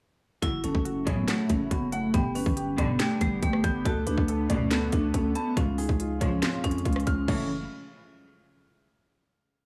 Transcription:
0.42 0.63 F#1 loud
0.42 0.52 A1 medium
0.42 0.52 F#2 medium
0.42 0.52 C#3 loud
0.42 2.12 C#3 medium
0.42 2.12 F#3 medium
0.42 2.12 A3 medium
0.42 0.59 E4 loud
0.42 2.12 E4 medium
0.42 0.84 F#4 loud
0.42 kick loud
0.42 closed hi-hat medium
0.64 0.74 F#1 loud
0.64 1.04 C#4 medium
0.64 1.71 A4 medium
0.64 closed hi-hat medium
0.75 1.06 F#1 loud
0.75 kick loud
0.85 1.27 F#4 medium
0.85 closed hi-hat medium
1.06 1.27 F#1 loud
1.06 1.37 A1 loud
1.06 1.37 F#2 loud
1.06 1.37 C#3 loud
1.06 1.23 B3 medium
1.06 2.14 C#5 medium
1.06 kick medium
1.06 closed hi-hat medium
1.28 1.45 A3 medium
1.28 1.69 F#4 loud
1.28 snare loud
1.28 clap medium
1.28 closed hi-hat medium
1.49 1.70 F#1 loud
1.49 1.66 C#4 medium
1.49 kick medium
1.49 closed hi-hat medium
1.71 2.12 F#1 loud
1.71 1.88 B3 medium
1.71 2.14 F#4 medium
1.71 kick medium
1.71 closed hi-hat medium
1.92 2.09 A3 medium
1.92 2.14 F#5 medium
1.92 closed hi-hat medium
2.14 2.45 G1 loud
2.14 2.23 B1 medium
2.14 2.23 G2 medium
2.14 2.23 D3 loud
2.14 5.53 D3 medium
2.14 3.84 G3 medium
2.14 2.30 B3 loud
2.14 5.53 B3 medium
2.14 3.84 G4 medium
2.14 2.55 G4 medium
2.14 kick loud
2.14 closed hi-hat medium
2.35 2.76 C#4 medium
2.35 3.42 B4 medium
2.35 open hi-hat medium
2.46 2.77 G1 loud
2.46 kick loud
2.57 2.99 G4 medium
2.57 closed hi-hat medium
2.78 2.99 G1 loud
2.78 3.09 B1 loud
2.78 3.09 G2 loud
2.78 3.09 D3 loud
2.78 2.95 B3 medium
2.78 3.85 D5 medium
2.78 kick medium
2.78 closed hi-hat medium
2.99 3.16 A3 medium
2.99 3.41 G4 loud
2.99 snare loud
2.99 clap medium
2.99 closed hi-hat medium
3.21 3.42 G1 loud
3.21 3.38 G3 medium
3.21 kick medium
3.21 closed hi-hat medium
3.43 3.63 G1 loud
3.43 3.59 A3 medium
3.43 3.85 G4 medium
3.43 kick medium
3.43 closed hi-hat medium
3.53 cross-stick loud
3.64 3.85 G1 loud
3.64 3.81 B3 medium
3.64 3.85 G6 medium
3.64 kick loud
3.64 closed hi-hat medium
3.85 3.95 F#1 medium
3.85 3.95 D2 medium
3.85 4.06 D2 loud
3.85 3.95 B2 loud
3.85 5.55 A3 medium
3.85 4.02 F#4 loud
3.85 5.55 F#4 medium
3.85 4.27 A4 loud
3.85 kick loud
3.85 closed hi-hat medium
4.07 4.17 D2 loud
4.07 4.47 D4 medium
4.07 5.14 B4 medium
4.07 closed hi-hat medium
4.18 4.48 D2 loud
4.18 kick medium
4.28 4.70 A4 medium
4.28 closed hi-hat medium
4.50 4.80 F#1 loud
4.50 4.80 D2 medium
4.50 4.91 D2 loud
4.50 4.80 B2 loud
4.50 4.66 C#4 medium
4.50 5.57 D5 medium
4.50 kick medium
4.50 closed hi-hat medium
4.71 4.87 B3 medium
4.71 5.13 A4 medium
4.71 snare loud
4.71 clap medium
4.71 closed hi-hat medium
4.92 5.13 D2 loud
4.92 5.09 D4 medium
4.92 kick medium
4.92 closed hi-hat medium
5.14 5.35 D2 loud
5.14 5.30 C#4 medium
5.14 5.57 A4 medium
5.14 kick loud
5.14 closed hi-hat medium
5.35 5.52 B3 medium
5.35 5.57 A5 medium
5.35 closed hi-hat medium
5.57 5.66 G#1 loud
5.57 5.88 C#2 loud
5.57 5.66 F2 medium
5.57 7.27 C#3 medium
5.57 5.66 C#3 loud
5.57 7.27 F3 medium
5.57 7.27 G#3 medium
5.57 5.73 C#4 loud
5.57 7.27 F4 medium
5.57 5.98 F4 medium
5.57 kick loud
5.57 closed hi-hat medium
5.78 6.18 D#4 medium
5.78 6.85 G#4 medium
5.78 open hi-hat medium
5.89 6.20 C#2 loud
5.89 kick loud
6.00 6.41 F4 medium
6.00 closed hi-hat medium
6.21 6.52 C#2 loud
6.21 6.42 C#2 loud
6.21 6.52 G#2 loud
6.21 6.52 F3 loud
6.21 6.37 C#4 medium
6.21 7.27 C#5 medium
6.21 kick medium
6.21 closed hi-hat medium
6.42 6.59 C4 medium
6.42 6.84 F4 medium
6.42 snare loud
6.42 clap medium
6.42 closed hi-hat medium
6.64 6.85 F2 loud
6.64 7.24 C#4 medium
6.64 kick medium
6.64 closed hi-hat medium
6.71 closed hi-hat medium
6.78 closed hi-hat medium
6.85 7.06 C#2 loud
6.85 7.28 F4 medium
6.85 kick medium
6.85 closed hi-hat medium
6.93 cross-stick loud
6.93 closed hi-hat soft
7.00 closed hi-hat soft
7.07 7.27 C#2 loud
7.07 7.28 F6 medium
7.07 kick loud
7.07 closed hi-hat medium
7.28 7.68 F#1 loud
7.28 7.48 C#2 loud
7.28 7.48 A2 medium
7.28 7.48 E3 loud
7.28 7.48 C#4 medium
7.28 7.48 E4 medium
7.28 7.48 F#4 medium
7.28 7.48 A4 medium
7.28 7.48 C#5 loud
7.28 kick loud
7.28 crash medium

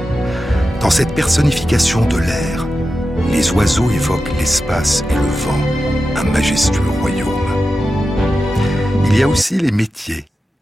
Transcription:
0.00 0.49 B1 medium
0.00 0.44 D3 medium
0.00 0.44 D3 loud
0.00 0.48 F#3 medium
0.00 3.52 B3 medium
0.00 0.44 F#4 loud
0.00 0.45 F#4 medium
0.00 3.52 B4 loud
0.00 0.44 C#5 medium
0.00 0.48 F#5 medium
0.09 0.25 B1 soft
0.09 0.19 B1 soft
0.09 0.33 B2 medium
0.09 0.18 C#4 medium
0.09 0.18 D4 medium
0.09 taiko low soft
0.48 3.57 E1 medium
0.48 0.64 E1 medium
0.48 0.71 E2 medium
0.48 0.57 E2 medium
0.48 3.56 E3 medium
0.48 1.23 G3 medium
0.48 3.56 B3 medium
0.48 0.84 B3 medium
0.48 0.84 E4 medium
0.48 3.56 E4 medium
0.48 3.52 E4 medium
0.48 1.23 G4 medium
0.48 1.23 G5 medium
0.48 taiko medium
0.86 1.10 E3 medium
0.86 taiko low soft
1.24 1.49 E2 medium
1.24 1.50 G3 medium
1.24 3.52 A3 soft
1.24 1.51 G4 medium
1.24 3.15 A4 medium
1.24 1.50 G5 medium
1.24 taiko low medium
1.51 1.77 F#3 medium
1.51 1.77 F#4 medium
1.51 1.76 F#5 medium
1.63 1.79 E1 medium
1.63 1.87 E2 medium
1.63 1.72 E2 medium
1.63 1.71 G3 soft
1.63 1.71 B3 soft
1.77 2.02 G3 medium
1.77 2.02 G4 medium
1.77 2.02 G5 medium
2.01 2.17 E1 medium
2.01 2.10 E2 medium
2.01 2.25 E2 medium
2.01 2.79 E3 medium
2.01 2.38 B3 medium
2.01 2.38 E4 medium
2.01 2.78 E4 medium
2.01 2.77 E5 medium
2.01 taiko medium
2.40 2.56 E1 soft
2.40 2.49 E2 soft
2.40 2.64 E3 medium
2.40 2.48 G3 medium
2.40 2.48 B3 medium
2.78 2.94 E1 medium
2.78 3.02 E2 medium
2.78 2.87 E2 medium
2.78 2.87 E3 medium
2.78 2.87 G3 medium
3.17 3.32 E1 soft
3.17 3.40 E2 medium
3.17 3.26 E2 medium
3.17 3.25 G3 medium
3.17 3.25 B3 medium
3.17 3.54 C#4 medium
3.17 5.44 A4 medium
3.17 3.53 C#5 medium
3.17 3.53 C#6 medium
3.17 taiko low medium
3.55 6.65 D1 medium
3.55 3.71 D2 medium
3.55 3.79 D2 medium
3.55 3.64 D2 medium
3.55 6.63 F#3 medium
3.55 6.63 A3 medium
3.55 4.69 C4 medium
3.55 9.43 D4 medium
3.55 3.92 D4 medium
3.55 9.43 D4 medium
3.55 3.92 F#4 medium
3.55 6.47 F#4 medium
3.55 4.71 C5 medium
3.55 9.43 D5 medium
3.55 4.71 C6 medium
3.55 taiko medium
3.94 4.18 D3 medium
3.94 taiko low soft
4.32 4.56 D2 medium
4.32 taiko low medium
4.70 4.86 D2 medium
4.70 4.79 D2 soft
4.70 4.95 D2 medium
4.70 4.80 C3 medium
4.70 5.10 B3 medium
4.70 4.80 D4 medium
4.70 5.10 B4 medium
4.70 6.97 D5 medium
4.70 5.10 B5 medium
5.09 5.25 D2 medium
5.09 5.33 D2 medium
5.09 5.18 D2 medium
5.09 6.25 C4 medium
5.09 5.46 D4 loud
5.09 5.46 F#4 medium
5.09 6.25 C5 loud
5.09 6.25 C6 loud
5.09 taiko medium
5.48 5.56 D2 medium
5.48 5.64 D2 medium
5.48 5.72 D3 medium
5.48 5.56 C4 medium
5.48 5.56 D4 medium
5.87 6.02 D2 medium
5.87 5.95 D2 medium
5.87 6.11 D2 medium
5.87 5.95 A3 medium
5.87 5.95 C4 medium
5.87 8.13 E5 medium
6.25 6.41 D2 medium
6.25 6.34 D2 medium
6.25 6.49 D2 medium
6.25 6.64 A3 medium
6.25 6.33 C4 medium
6.25 6.33 D4 medium
6.25 6.64 A4 medium
6.25 8.52 A4 medium
6.25 6.64 A5 medium
6.25 taiko low medium
6.63 9.43 G1 medium
6.63 6.71 G1 medium
6.63 6.79 G1 medium
6.63 6.87 G2 medium
6.63 9.43 G3 medium
6.63 9.43 B3 medium
6.63 7.77 B3 loud
6.63 6.99 D4 medium
6.63 6.99 G4 medium
6.63 9.43 G4 medium
6.63 7.77 B4 loud
6.63 7.76 B5 loud
6.63 taiko medium
7.02 7.26 G3 medium
7.02 taiko low soft
7.41 7.64 G2 medium
7.41 taiko low medium
7.79 7.87 G1 medium
7.79 7.95 G1 medium
7.79 8.02 G2 medium
7.79 8.18 A3 loud
7.79 7.87 B3 medium
7.79 7.87 D4 medium
7.79 8.17 A4 medium
7.79 8.18 A5 loud
8.16 8.25 G1 loud
8.16 8.33 G1 medium
8.16 8.41 G2 loud
8.16 8.93 B3 loud
8.16 8.53 D4 loud
8.16 8.53 G4 loud
8.16 8.93 B4 loud
8.16 8.93 B5 loud
8.16 taiko medium
8.55 8.64 G1 medium
8.55 8.71 G1 medium
8.55 8.79 G3 medium
8.55 9.43 B3 medium
8.55 8.64 B3 medium
8.55 8.64 D4 medium
8.55 9.43 B4 medium
8.55 taiko low-mid medium
8.94 9.03 G1 medium
8.94 9.10 G1 medium
8.94 9.18 G2 medium
8.94 9.03 G3 medium
8.94 9.43 B3 loud
8.94 9.03 B3 medium
8.94 9.43 B4 loud
8.94 9.43 B5 loud
8.94 taiko high medium
9.33 9.43 G1 medium
9.33 9.41 G1 medium
9.33 9.43 G2 medium
9.33 9.41 B3 medium
9.33 9.41 D4 medium
9.33 taiko low loud

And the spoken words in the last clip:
Dans cette personnification de l'air, les oiseaux évoquent l'espace et le vent, un majestueux royaume. Il y a aussi les métiers.